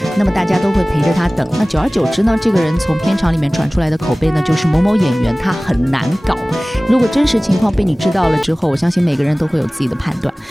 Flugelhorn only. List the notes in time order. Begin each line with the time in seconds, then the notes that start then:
Already playing: C5
0.28 A4
2.26 A4
2.55 B4
2.77 C5
3.05 E4
4.26 F#4
4.74 B4
5.27 A4
5.53 G4
6.23 A4
6.52 B4
6.75 C5
7.04 E4
8.22 A4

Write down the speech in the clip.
那么大家都会陪着。他等那久而久之呢，这个人从片场里面传出来的口碑呢，就是某某演员他很难搞。如果真实情况被你知道了之后，我相信每个人都会有自己的判断。